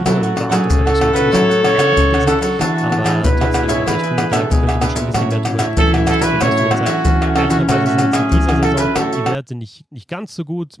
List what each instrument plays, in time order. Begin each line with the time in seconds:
0.05 nylon-string guitar F#3 C#4 E4 A4, cavaquinho E4 A4 C#5 F#5, trumpet F#4, clarinet A4, pandeiro, tamborim, maracas, surdo
0.23 trumpet F#4, cavaquinho A4 C#5 F#5, pandeiro, maracas
0.36 nylon-string guitar C#4 E4 A4, muted cavaquinho stroke, pandeiro, tamborim
0.49 nylon-string guitar F#3, trumpet G#4, cavaquinho C#5 F#5, pandeiro, tamborim, maracas
0.70 nylon-string guitar C#3, pandeiro, maracas, surdo
0.85 nylon-string guitar C#4 E4 A4, trumpet A4, cavaquinho A4 C#5 F#5, pandeiro, tamborim, maracas
0.99 cavaquinho E4 A4 C#5 F#5, pandeiro, tamborim
1.13 nylon-string guitar C#3, cavaquinho A4 C#5 F#5, trumpet B4, pandeiro, maracas
1.32 nylon-string guitar F#3 C#4 E4 A4, cavaquinho E4 A4 C#5 F#5, trumpet C#5, pandeiro, tamborim, maracas, surdo
1.49 cavaquinho A4 C#5 F#5, pandeiro, maracas
1.63 nylon-string guitar C#4 E4 A4, trumpet C#5, pandeiro, tamborim
1.77 nylon-string guitar C#3 E4 A4, cavaquinho A4 C#5 F#5, pandeiro, tamborim, maracas
1.97 nylon-string guitar C#3, pandeiro, maracas, surdo
2.13 cavaquinho A4 C#5 F#5, pandeiro, tamborim, maracas
2.26 nylon-string guitar C#4 E4 A4, cavaquinho E4 A4 C#5 F#5, trumpet A4, pandeiro, tamborim, maracas
2.41 nylon-string guitar F#3, trumpet F#4, cavaquinho A4 C#5 F#5, pandeiro, maracas
2.59 nylon-string guitar E3 B3 D4 G#4, cavaquinho D4 G#4 B4 E5, clarinet D4, trumpet F#4, pandeiro, tamborim, maracas, surdo
2.75 trumpet F#4, cavaquinho G#4 B4 E5, pandeiro, maracas
2.90 nylon-string guitar B3 D4 G#4, muted cavaquinho stroke, pandeiro, tamborim
3.04 nylon-string guitar E3, trumpet G#4, cavaquinho G#4 B4 E5, pandeiro, tamborim, maracas
3.24 nylon-string guitar B2 B3 D4 G#4, clarinet E4, trumpet B4, pandeiro, maracas, surdo
3.40 nylon-string guitar B3 D4 G#4, cavaquinho G#4 B4 E5, pandeiro, tamborim, maracas
3.53 cavaquinho D4 G#4 B4 E5, pandeiro, tamborim, maracas
3.68 nylon-string guitar B2, cavaquinho G#4 B4 E5, trumpet C#5, pandeiro, maracas
3.86 nylon-string guitar E3 B3 D4 G#4, cavaquinho D4 G#4 B4 E5, trumpet B4, pandeiro, tamborim, maracas, surdo
4.03 cavaquinho G#4 B4 E5, pandeiro, maracas
4.17 nylon-string guitar B3 D4 G#4, pandeiro, tamborim, maracas
4.31 nylon-string guitar B2 B3 D4 G#4, cavaquinho G#4 B4 E5, trumpet A4, pandeiro, tamborim, maracas
4.50 nylon-string guitar B2, trumpet G#4, pandeiro, maracas, surdo
4.67 cavaquinho G#4 B4 E5, pandeiro, tamborim, maracas
4.81 nylon-string guitar B3 D4 G#4, cavaquinho D4 G#4 B4 E5, pandeiro, tamborim, maracas
4.95 nylon-string guitar A#2, cavaquinho G#4 B4 E5, pandeiro, maracas
5.14 nylon-string guitar A2 F#3 C#4 E4, clarinet E4, cavaquinho F#4 A4 C#5 E5, pandeiro, tamborim, maracas, surdo
5.31 cavaquinho A4 C#5 E5, pandeiro, maracas
5.45 nylon-string guitar F#3 C#4 E4, muted cavaquinho stroke, pandeiro, tamborim, maracas
5.59 nylon-string guitar A2, cavaquinho A4 C#5 E5, pandeiro, tamborim, maracas
5.77 nylon-string guitar E3 F#3 C#4 E4, trumpet A4, pandeiro, maracas, surdo
5.94 nylon-string guitar F#3 C#4 E4, cavaquinho A4 C#5 E5, pandeiro, tamborim, maracas
6.07 cavaquinho F#4 A4 C#5 E5, trumpet A4, pandeiro, tamborim, maracas
6.22 nylon-string guitar E3, trumpet B4, cavaquinho C#5 E5, pandeiro, maracas
6.26 cavaquinho A4
6.41 nylon-string guitar A2 F#3 C#4 E4, cavaquinho F#4 A4 C#5 E5, trumpet C#5, pandeiro, tamborim, maracas, surdo
6.58 cavaquinho A4 C#5 E5, pandeiro, maracas
6.71 nylon-string guitar F#3 C#4 E4, trumpet F#4, pandeiro, tamborim
6.86 nylon-string guitar E3 F#3 C#4 E4, cavaquinho A4 C#5 E5, pandeiro, tamborim, maracas
7.05 nylon-string guitar E3, clarinet C#4, pandeiro, maracas, surdo
7.22 cavaquinho A4 C#5 E5, pandeiro, tamborim, maracas
7.35 nylon-string guitar F#3 C#4 E4, cavaquinho F#4 A4 C#5 E5, trumpet A4, pandeiro, tamborim
7.50 nylon-string guitar E3, trumpet F#4, cavaquinho A4 C#5 E5, pandeiro, maracas
7.69 nylon-string guitar A2, cavaquinho F#4 A4 C#5 E5, trumpet F#4, pandeiro, tamborim, maracas, surdo
7.86 trumpet F#4, cavaquinho A4 C#5 E5, pandeiro, maracas
7.98 nylon-string guitar F#3 C#4 E4, muted cavaquinho stroke, pandeiro, tamborim, maracas
8.13 nylon-string guitar A2, trumpet G#4, cavaquinho C#5 E5, pandeiro, tamborim, maracas
8.31 nylon-string guitar E3, pandeiro, maracas, surdo
8.48 nylon-string guitar F#3 C#4 E4, cavaquinho C#5 E5, pandeiro, tamborim, maracas
8.52 cavaquinho A4
8.63 cavaquinho F#4 A4 C#5 E5, trumpet A4, pandeiro, tamborim
8.77 nylon-string guitar E3, cavaquinho A4 C#5 E5, trumpet B4, pandeiro, maracas
8.95 nylon-string guitar A2 F#3 C#4 E4, clarinet F#4, cavaquinho F#4 A4 C#5 E5, trumpet A4, pandeiro, tamborim, maracas, surdo
9.13 cavaquinho A4 C#5 E5, pandeiro, maracas
9.24 nylon-string guitar F#3 C#4 E4, pandeiro, tamborim